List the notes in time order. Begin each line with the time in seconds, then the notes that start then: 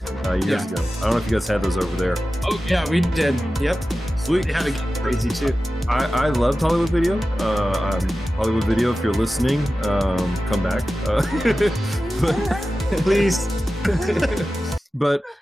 Already playing: C2 A3 C4 E5
0.07 A4, closed hi-hat, shaker
0.24 C2 A3 C4 E4 A4 B4, kick, closed hi-hat
0.42 B3, snare, closed hi-hat, shaker
0.51 shaker
0.59 A3, closed hi-hat, shaker
0.68 shaker
0.77 A1 A3 C4 E4 A4 B4, kick, closed hi-hat, crash, shaker
0.94 A4, closed hi-hat, shaker
1.03 kick, shaker
1.12 snare, closed hi-hat, shaker
1.29 kick, closed hi-hat
1.41 B4
1.46 closed hi-hat, shaker
1.64 A1 C4 E4 A4 B4, kick, closed hi-hat
1.81 snare, closed hi-hat, shaker
1.99 closed hi-hat
2.10 E5
2.16 A1 C4 E4 A4 B4, closed hi-hat, shaker
2.34 closed hi-hat, shaker
2.42 kick, shaker
2.51 snare, closed hi-hat, shaker
2.69 E2, kick, closed hi-hat
2.86 closed hi-hat, shaker
3.03 C4 E4 A4 B4, kick, closed hi-hat
3.12 C4 E4 A4 B4
3.21 snare, closed hi-hat, shaker
3.38 closed hi-hat
3.56 A1 C4 E4 A4 B4, kick, closed hi-hat, shaker
3.73 closed hi-hat, shaker
3.82 kick, shaker
3.91 snare, closed hi-hat, shaker
4.08 kick, closed hi-hat
4.25 closed hi-hat, shaker
4.43 A1, kick, closed hi-hat
4.60 snare, closed hi-hat, shaker
4.78 closed hi-hat
4.90 D5
4.95 A1 C4 E4 A4 B4, closed hi-hat, shaker
5.13 closed hi-hat, shaker
5.21 kick, shaker
5.30 snare, closed hi-hat, shaker
5.48 A1, kick, closed hi-hat
5.65 closed hi-hat, shaker
5.82 kick, closed hi-hat
5.91 C4 E4 A4 B4
6.00 snare, closed hi-hat, shaker
6.17 closed hi-hat, shaker
6.35 A1 C4 E4 A4 B4, kick, closed hi-hat, shaker
6.52 closed hi-hat, shaker
6.61 kick, shaker
6.70 snare, closed hi-hat, shaker
6.87 kick, closed hi-hat
7.05 closed hi-hat, shaker
7.22 A1 C4 E4 A4 B4, kick, closed hi-hat
7.39 snare, closed hi-hat, shaker
7.57 closed hi-hat
7.69 E5
7.74 A1 C4 E4 A4 B4, closed hi-hat, shaker
7.92 closed hi-hat, shaker
8.00 kick, shaker
8.09 snare, closed hi-hat, shaker
8.27 E2, kick, closed hi-hat
8.44 closed hi-hat, shaker
8.62 C4 E4 A4 B4, kick, closed hi-hat
8.70 C4 E4 A4 B4
8.79 snare, closed hi-hat, shaker
8.96 closed hi-hat
9.14 A1 C4 E4 G4 A4 B4, kick, closed hi-hat, shaker
9.31 closed hi-hat, shaker
9.40 kick, shaker
9.49 snare, closed hi-hat, shaker
9.66 kick, closed hi-hat
9.84 closed hi-hat, shaker
10.01 A1, kick, closed hi-hat
10.19 snare, closed hi-hat, shaker
10.36 closed hi-hat
10.48 A5
10.53 A1 C4 E4 A4 B4, closed hi-hat, shaker
10.71 closed hi-hat, shaker
10.80 kick, shaker
10.88 snare, closed hi-hat, shaker
11.06 A1, kick, closed hi-hat
11.23 A1, snare, closed hi-hat, reverse cymbal, shaker
11.32 high tom
11.41 A1 C4 E4 A4 B4, closed hi-hat
11.49 C4 E4 A4 B4, mid tom
11.58 snare, closed hi-hat, shaker
11.67 shaker
11.75 closed hi-hat, mid tom, shaker
11.84 mid tom, shaker
11.93 A1 C4 E4 A4 B4, kick, closed hi-hat, shaker
12.10 closed hi-hat, ride, shaker
12.19 kick, shaker
12.28 snare, closed hi-hat, shaker
12.45 kick, closed hi-hat, ride
12.63 closed hi-hat, shaker
12.80 A1 C4 E4 A4 B4, kick, closed hi-hat, ride
12.98 snare, closed hi-hat, shaker
13.15 closed hi-hat, ride
13.27 E5
13.32 A1 C4 E4 A4 B4, closed hi-hat, shaker
13.50 closed hi-hat, ride, shaker
13.59 kick, shaker
13.67 snare, closed hi-hat, shaker
13.85 E2, kick, closed hi-hat, ride
14.02 closed hi-hat, shaker
14.20 C4 E4 A4 B4, kick, closed hi-hat, ride
14.28 C4 E4 A4 B4
14.37 snare, closed hi-hat, shaker
14.55 closed hi-hat, ride
14.72 A1 C4 E4 A4 B4 D5, kick, closed hi-hat, shaker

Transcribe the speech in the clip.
uh, years Yeah. ago. I don't know if you guys had those over there. Oh yeah, we did. Mhm. Yep, Sweet. they had to get crazy too. I, I loved Hollywood Video. Uh, um, Hollywood Video, if you're listening, um, come back. Uh, but, Please. but